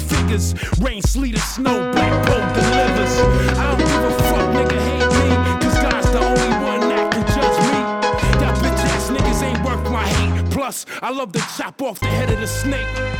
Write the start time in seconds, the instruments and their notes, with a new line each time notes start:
1.66 sub bass B1, upright piano B3, synth arpeggio sound B4, kick, closed hi-hat
1.81 closed hi-hat
1.96 upright piano D#4, synth arpeggio sound F#5, closed hi-hat, mid tom
2.12 synth arpeggio sound C#5, closed hi-hat
2.27 upright piano B3, synth arpeggio sound B4, finger snap, kick, closed hi-hat
2.42 synth arpeggio sound B4, closed hi-hat
2.57 upright piano F#4, closed hi-hat
2.72 synth arpeggio sound F#5, closed hi-hat
2.87 sub bass F#1, upright piano B3, synth arpeggio sound C#5, kick, closed hi-hat, mid tom
3.02 synth arpeggio sound B4, closed hi-hat
3.18 synth arpeggio sound B4, upright piano B4, closed hi-hat
3.33 closed hi-hat
3.48 upright piano B3, synth arpeggio sound F#5, finger snap, kick, closed hi-hat
3.63 synth arpeggio sound C#5, closed hi-hat
3.79 upright piano D#4, synth arpeggio sound B4, closed hi-hat, mid tom
3.94 synth arpeggio sound B4, closed hi-hat
4.09 sub bass B1, upright piano B3, kick, closed hi-hat
4.24 synth arpeggio sound F#5, closed hi-hat
4.39 upright piano F#4, synth arpeggio sound C#5, closed hi-hat
4.54 synth arpeggio sound B4, closed hi-hat
4.69 upright piano B3, synth arpeggio sound B4, finger snap, kick, closed hi-hat, mid tom
4.85 closed hi-hat
5.00 upright piano B4, synth arpeggio sound F#5, closed hi-hat
5.15 synth arpeggio sound C#5, closed hi-hat
5.30 upright piano B3, synth arpeggio sound B4, kick, closed hi-hat
5.45 synth arpeggio sound B4, closed hi-hat
5.61 upright piano D#4, closed hi-hat, mid tom
5.75 synth arpeggio sound F#5, closed hi-hat
5.91 upright piano B3, synth arpeggio sound C#5, finger snap, kick, closed hi-hat
6.06 synth arpeggio sound B4, closed hi-hat
6.21 upright piano F#4, synth arpeggio sound B4, closed hi-hat
6.36 closed hi-hat
6.50 upright piano G#3, synth arpeggio sound G#5, kick, closed hi-hat, mid tom
6.66 synth arpeggio sound B4, closed hi-hat
6.81 upright piano E4, synth arpeggio sound G#4, closed hi-hat
6.96 synth arpeggio sound G#4, closed hi-hat
7.12 upright piano G#3, finger snap, kick, closed hi-hat
7.27 synth arpeggio sound G#5, closed hi-hat
7.42 upright piano G#4, synth arpeggio sound B4, closed hi-hat, mid tom
7.57 synth arpeggio sound G#4, closed hi-hat
7.72 upright piano G#3, synth arpeggio sound G#4, kick, closed hi-hat
7.87 closed hi-hat
8.02 upright piano B4, synth arpeggio sound G#5, closed hi-hat
8.18 synth arpeggio sound B4, closed hi-hat
8.33 upright piano G#3, synth arpeggio sound G#4, finger snap, kick, closed hi-hat, mid tom
8.47 synth arpeggio sound G#4, closed hi-hat
8.63 sub bass B1, upright piano E4, closed hi-hat
8.78 synth arpeggio sound G#5, closed hi-hat
8.94 upright piano G#3, synth arpeggio sound B4, kick, closed hi-hat
9.09 synth arpeggio sound G#4, closed hi-hat
9.24 upright piano G#4, synth arpeggio sound G#4, closed hi-hat, mid tom
9.39 closed hi-hat
9.54 upright piano G#3, synth arpeggio sound G#5, finger snap, kick, closed hi-hat
9.70 synth arpeggio sound B4, closed hi-hat
9.84 sub bass B1, synth arpeggio sound G#4, upright piano B4, closed hi-hat
10.00 synth arpeggio sound G#4, closed hi-hat
10.14 upright piano G#3, kick, closed hi-hat, mid tom
10.31 synth arpeggio sound G#5, closed hi-hat
10.45 upright piano E4, synth arpeggio sound B4, closed hi-hat
10.61 synth arpeggio sound G#4, closed hi-hat
10.76 upright piano G#3, synth arpeggio sound G#4, finger snap, kick, closed hi-hat
10.91 closed hi-hat
11.05 sub bass E2, upright piano G#4, synth arpeggio sound G#5, closed hi-hat, mid tom
11.21 synth arpeggio sound B4, closed hi-hat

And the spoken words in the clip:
figures. Rain, sleet, or snow, Black Poe delivers. I don't give a fuck, nigga, hate me. Cause God's the only one that can judge me. Y'all bitch ass niggas ain't worth my hate. Plus, I love to chop off the head of the snake.